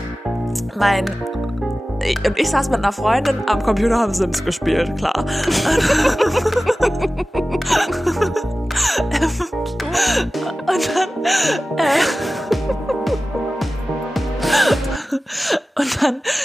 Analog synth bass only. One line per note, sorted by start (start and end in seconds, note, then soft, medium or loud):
0.00 0.14 A#1 medium
0.25 0.68 A#1 medium
0.80 1.23 A#1 loud
1.34 1.78 A#1 medium
1.89 2.32 G#1 medium
2.43 2.87 G#1 medium
2.98 3.41 G#1 loud
3.52 3.96 G1 medium
4.07 4.50 G1 medium
4.61 5.05 G1 medium
5.16 5.59 G1 loud
5.71 6.14 G1 medium
6.25 6.68 F1 medium
6.80 7.23 F1 medium
7.34 7.78 F1 loud
7.89 8.32 F1 medium
8.43 8.87 A#1 medium
8.98 9.41 A#1 medium
9.52 9.96 A#1 loud
10.07 10.29 A#1 medium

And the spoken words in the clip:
mein und ich saß mit einer Freundin am Computer, haben Sims gespielt, klar. Und dann, äh, und dann,